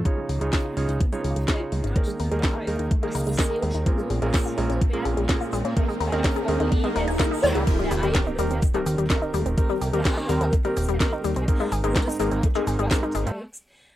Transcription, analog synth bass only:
\new Staff \with { instrumentName = "Analog synth bass" } { \clef bass \time 4/4 \key ees \mixolydian \tempo 4 = 126 r8 des,16 des,16 r8 des,16 des,16 r8 des,16 des,16 r8 des,16 aes,,16 | r8 ees,16 ees,16 r8 ees,16 ees,16 r8 des,16 des,16 r8 ees,16 ees,16 | r8 bes,,16 bes,,16 r8 bes,,16 bes,,16 r8 bes,,16 bes,,16 r8 bes,,16 bes,16 | r8 ees,16 ees,16 r8 ees,16 ees,16 r8 ees,,16 ees,,16 r8 ees,16 des,16 |
r8 ees,16 ees,16 r8 ees,16 ees,16 r8 ees,16 ees,16 r8 ees,16 ees,,16 | r8 c,16 ees,16 r8 ees,16 ees,16 r8 ees,,16 ees,,16 r8 ees,16 c,16 | r8 aes,,16 aes,,16 r8 aes,,16 aes,,16 r8 aes,,16 aes,,16 r8 aes,,16 aes,16 | }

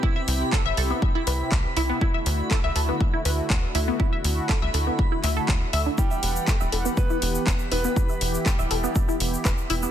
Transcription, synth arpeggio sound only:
\new Staff \with { instrumentName = "Synth arpeggio sound" } { \time 4/4 \key e \minor \tempo 4 = 121 e'16 e''16 r8 a'16 e''16 a'16 b16 r16 e'16 b'16 r8. e'16 b16 | e'16 e''16 r8 a'16 e''16 a'16 b16 r16 e'16 b'16 r8. e'16 b16 | e'16 e''16 r8 a'16 e''16 a'16 b16 r16 e'16 e''16 a'16 r8 e''16 d'16 | e'16 e''16 r8 a'16 e''16 a'16 b16 r16 e'16 r8 b'16 r16 e'16 b16 |
e'16 e''16 r8 a'16 e''16 a'16 b16 r16 e'16 r8 b'16 r16 e'16 b16 | }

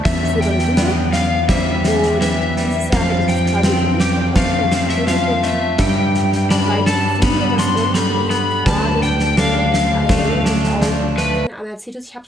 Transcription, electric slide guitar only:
\new Staff \with { instrumentName = "Electric slide guitar" } { \time 4/4 \key e \phrygian \tempo 4 = 84 e''8 g''4 f''8 e''4 e''4 | f''8 g''4. f''8. e''16 f''8 e''8 | g''4 b''8 a''8 b''8 c'''8 b''8 b''8 | a''8 g''8 f''4. r4 b'8 | }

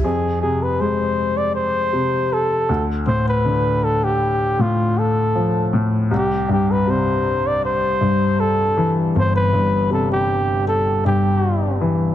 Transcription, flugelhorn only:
\new Staff \with { instrumentName = "Flugelhorn" } { \time 4/4 \key c \major \tempo 4 = 79 aes'8 aes'16 b'16 c''8. d''16 c''4 a'8. r16 | c''16 b'8. a'16 g'8. f'8 a'4 r8 | g'8 g'16 b'16 c''8. d''16 c''4 a'8. r16 | c''16 b'8. a'16 g'8. a'8 g'4 r8 | }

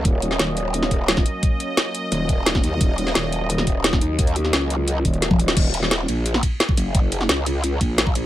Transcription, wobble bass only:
\new Staff \with { instrumentName = "Wobble bass" } { \clef bass \time 4/4 \key ees \minor \tempo 4 = 174 ees,,4 ees,,2~ ees,,8 r8 | r2 ees,,4. ees,8 | ees,,4 ees,,2~ ees,,8 ees,8~ | ees,4 des,4. ees,,4. |
ees,,4. bes,,4 r4 ges,,8~ | ges,,4 des,4. bes,,4. | }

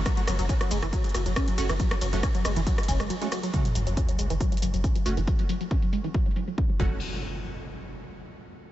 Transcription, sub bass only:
\new Staff \with { instrumentName = "Sub bass" } { \clef bass \time 4/4 \key fis \minor \tempo 4 = 138 r8 fis,,16 fis,,16 r8 fis,,16 fis,,16 r8 fis,,16 fis,,16 r8 fis,,16 fis,,16 | r8 fis,,16 fis,,16 r8 fis,,16 fis,,16 r8 fis,,16 fis,,16 r4 | r8 fis,,16 fis,,16 r8 fis,,16 fis,,16 r8 fis,,16 fis,,16 r8 fis,,16 fis,,16 | r2. r8 fis,,8 |
r1 | }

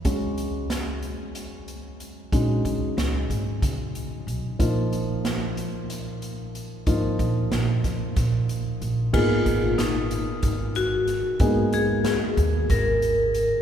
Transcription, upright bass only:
\new Staff \with { instrumentName = "Upright bass" } { \clef bass \time 7/8 \key gis \dorian \tempo 4 = 92 cis,2 r4. | ais,,8 cis,8 cis,8 gis,,8 cis4 b,,8 | ais,,2 r4. | gis,,8 ais,,8 ais,,8 eis,8 ais,4 ais,,8 |
gis,,8 gis,,4. gis,,4. | gis,4. dis,8 gis,,4. | }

